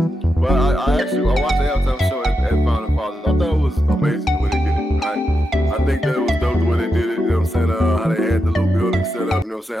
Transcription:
Already playing: G3 B3 E4 F#4
0.23 E2
0.36 E2
0.48 F#1 F#3 B3 D4 F#4
0.86 F#1 F#3 B3 D4 A4
0.99 D5
1.11 F#3 B3 D4 F#4
1.24 F#1
1.36 F#5
1.49 F#1 F#5
1.75 F#1
1.99 F#2 E5
2.25 F#1 F#5
2.38 C2
2.50 D2 F#3 A3 D4 F#4
2.88 D2
3.25 D2 F#3 A3 D4 F#4
3.51 D2
3.77 D2
3.88 F#3 A3 D4 F#4
4.02 D3
4.27 D2 F#5
4.39 C2
4.52 D2 A3 C4 D4 G4 G5
4.77 A3 C4 D4 G4
4.90 D2
5.02 G5
5.15 A3 C4 D4 G4
5.28 D2
5.52 D2 A3 C4 D4 G4 E5
5.78 D2 A3 C4 D4 G4
6.03 D3 D5
6.16 A3 C4 D4 G4
6.28 D2 E5
6.41 D2
6.53 E2 G3 B3 E4 F#4
6.78 G3 B3 E4 A4
6.91 E2
7.17 G3 B3 E4 F#4
7.29 E2
7.54 E2 G3 B3 E4 F#4
7.80 E2 G3 B3 E4 F#4
8.05 E3
8.17 G3 B3 E4 F#4
8.30 E2
8.43 E2
8.55 F#2 F#3 B3 D4 F#4 D5
8.81 F#3 B3 D4 F#4
8.93 F#2 E5
9.18 F#3 B3 D4 F#4
9.31 F#2 F#5

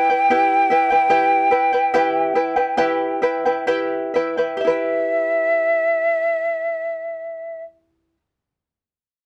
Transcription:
Already playing: E4 E5 G5
0.10 E4 B4 G5
0.30 E4 G4 B4 E5 G5
0.70 E4 B4 E5 G5
0.91 E4 B4 G5
1.09 E4 G4 B4 E5 G5
1.51 E4 B4 E5 G5
1.73 E4 B4 G5
1.94 E4 G4 B4 E5 G5
2.35 E4 B4 E5 G5
2.56 E4 B4 G5
2.77 E4 G4 B4 E5 G5
3.22 E4 B4 E5 G5
3.46 E4 B4 G5
3.67 E4 G4 B4 E5 G5
4.14 E4 B4 E5 G5
4.37 E4 B4 G5
4.57 G4 E5
4.65 E4 B4
4.70 G5

